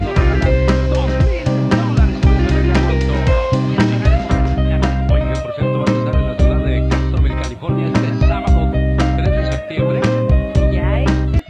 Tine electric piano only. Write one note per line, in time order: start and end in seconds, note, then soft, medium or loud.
0.00 0.10 B3 medium
0.00 0.11 D4 medium
0.00 0.11 F4 medium
0.00 0.11 G4 medium
0.17 1.12 G3 medium
0.17 1.12 C4 medium
0.17 1.12 D#4 medium
0.17 1.12 G4 medium
1.46 2.18 G3 loud
1.46 2.18 C4 medium
1.46 2.18 D#4 medium
1.46 2.18 G4 loud
2.24 3.20 G3 medium
2.24 3.20 C4 medium
2.24 3.20 D#4 medium
2.24 3.20 G4 medium
3.53 4.25 G3 medium
3.53 4.25 C4 medium
3.53 4.25 D#4 medium
3.53 4.25 G4 medium
4.31 5.27 G3 medium
4.31 5.27 C4 medium
4.31 5.27 D#4 medium
4.31 5.27 G4 medium
5.60 6.33 G3 medium
5.60 6.33 C4 medium
5.60 6.33 D#4 medium
5.60 6.33 G4 medium
6.39 7.35 G3 medium
6.39 7.36 C4 medium
6.39 7.35 D#4 medium
6.39 7.35 G4 medium
7.69 8.41 G3 medium
7.69 8.41 C4 medium
7.69 8.41 D#4 medium
7.69 8.41 G4 loud
8.47 9.43 G3 medium
8.47 9.43 C4 medium
8.47 9.43 D#4 medium
8.47 9.43 G4 medium
9.77 10.49 G3 medium
9.77 10.49 C4 medium
9.77 10.49 D#4 medium
9.77 10.49 G4 medium
10.55 11.39 G3 medium
10.55 11.39 C4 medium
10.55 11.39 D#4 medium
10.55 11.39 G4 medium